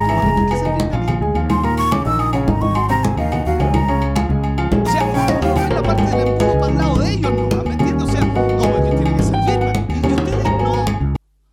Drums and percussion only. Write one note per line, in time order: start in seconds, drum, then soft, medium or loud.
0.09 high conga soft
0.09 low agogo loud
0.22 high conga medium
0.37 high conga medium
0.51 high conga soft
0.51 low agogo loud
0.65 high conga soft
0.65 low agogo medium
0.80 high conga medium
0.93 high conga soft
0.93 low agogo medium
1.08 high conga soft
1.08 low conga medium
1.08 low agogo loud
1.22 high conga soft
1.35 high conga soft
1.35 low agogo medium
1.50 high conga medium
1.50 low agogo loud
1.64 high conga soft
1.64 low agogo medium
1.78 high conga soft
1.78 low agogo medium
1.91 high conga medium
1.91 low agogo loud
2.06 high conga soft
2.19 high conga soft
2.19 low agogo medium
2.33 high conga soft
2.33 low agogo loud
2.48 high conga medium
2.62 high conga medium
2.75 high conga soft
2.75 low agogo loud
2.89 high conga soft
2.89 low agogo medium
3.05 high conga loud
3.17 high conga soft
3.17 low agogo medium
3.32 high conga soft
3.32 low conga medium
3.32 low agogo loud
3.47 high conga soft
3.60 high conga soft
3.60 low timbale medium
3.60 low agogo medium
3.74 high conga medium
3.74 low agogo loud
3.88 high conga soft
3.88 low agogo loud
4.02 high conga soft
4.02 low agogo medium
4.16 high conga medium
4.16 low agogo loud
4.30 high conga soft
4.44 high conga soft
4.44 low agogo medium
4.58 high conga soft
4.58 low agogo loud
4.72 high conga medium
4.72 low timbale medium
5.00 high conga soft
5.00 high timbale medium
5.00 low agogo loud
5.14 high conga soft
5.14 low agogo medium
5.28 high conga medium
5.28 high timbale medium
5.42 high conga soft
5.42 high timbale medium
5.42 low agogo medium
5.56 high conga soft
5.56 low conga medium
5.56 low agogo loud
5.69 high conga soft
5.69 low timbale loud
5.83 high conga soft
5.83 low timbale loud
5.83 low agogo medium
5.98 high conga medium
5.98 low timbale medium
5.98 low agogo loud
6.12 high conga soft
6.12 low agogo medium
6.26 high conga soft
6.26 low agogo medium
6.40 high conga medium
6.40 low agogo loud
6.54 high conga soft
6.68 high conga soft
6.68 low agogo medium
6.82 high conga soft
6.82 low agogo loud
6.95 high conga medium
7.24 high conga soft
7.24 low agogo loud
7.37 high conga soft
7.37 low agogo medium
7.51 high conga medium
7.66 high conga soft
7.66 low agogo medium
7.79 high conga soft
7.79 low conga medium
7.79 low agogo loud
7.93 high conga soft
8.08 high conga soft
8.08 low timbale medium
8.08 low agogo medium
8.21 high conga medium
8.21 low agogo loud
8.35 high conga soft
8.35 low agogo medium
8.49 high conga soft
8.49 low agogo medium
8.63 high conga medium
8.63 low agogo loud
8.77 high conga soft
8.91 high conga soft
8.91 low agogo medium
9.05 high conga soft
9.05 low agogo loud
9.19 high conga medium
9.19 low timbale medium
9.47 high conga soft
9.47 low agogo loud
9.61 high conga soft
9.61 low agogo medium
9.75 high conga medium
9.90 high conga soft
9.90 low agogo medium
10.03 high conga soft
10.03 low conga medium
10.03 high timbale medium
10.03 low agogo loud
10.18 high conga soft
10.18 low conga medium
10.18 high timbale loud
10.31 high conga soft
10.31 low timbale loud
10.31 low agogo medium
10.45 high conga medium
10.45 low timbale medium
10.45 low agogo loud
10.59 high conga soft
10.59 low agogo medium
10.73 high conga soft
10.73 low agogo medium
10.87 high conga medium
10.87 low agogo loud
11.01 high conga soft